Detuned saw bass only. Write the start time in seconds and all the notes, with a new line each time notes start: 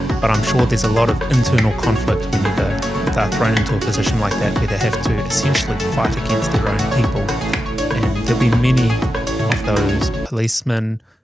0.22 F#1
0.34 F#1
0.47 F#1
0.72 F#1
0.84 F#1
0.96 F#1
1.21 F#1
1.34 F#1
1.46 F#2
1.71 B1
1.83 B1
1.96 B1
2.20 F#1
2.33 F#2
2.45 F#1
2.70 F#1
2.82 F#1
2.95 F#1
3.20 F#1
3.32 F#1
3.45 F#1
3.69 F#1
3.82 F#1
3.94 F#1
4.19 F#1
4.31 F#1
4.44 F#1
4.68 F#1
4.81 F#1
4.93 F#1
5.18 F#1
5.30 F#1
5.43 F#2
5.67 G#1
5.80 F#2
5.92 G#1
6.17 A1
6.29 A2
6.42 A1
6.67 A1
6.79 A1
6.91 A1
7.16 A1
7.29 A1
7.41 A1
7.66 A1
7.78 A1
7.91 A1
8.15 A1
8.28 A1
8.40 A1
8.65 A1
8.77 A1
8.90 A1
9.15 A1
9.27 A1
9.39 A2
9.64 C#2
9.76 C#2
9.89 C#2
10.14 A1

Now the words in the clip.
but I'm sure there's a lot of internal conflict whenever they're thrown into a position like that where they have to essentially fight against their own people. And there'll be many of those policemen